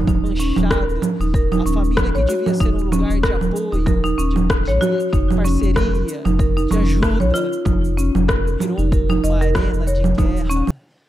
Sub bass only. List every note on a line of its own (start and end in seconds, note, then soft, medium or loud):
0.07 0.52 D#1 loud
0.57 0.98 D#1 medium
1.20 1.62 D#1 medium
1.65 2.16 D#1 loud
2.15 2.26 A#1 loud
2.60 3.05 D#1 loud
3.09 3.51 D#1 medium
3.73 4.14 D#1 medium
4.18 4.69 D#1 loud
4.67 4.79 A#1 medium
5.13 5.57 F1 loud
5.62 6.04 F1 medium
6.25 6.67 F1 medium
6.71 7.22 F1 loud
7.20 7.32 B1 medium
7.66 8.10 F1 loud
8.15 8.56 F1 medium
8.78 9.20 F1 medium
9.24 9.68 F1 loud
9.73 10.14 F1 medium
10.18 10.63 D#1 loud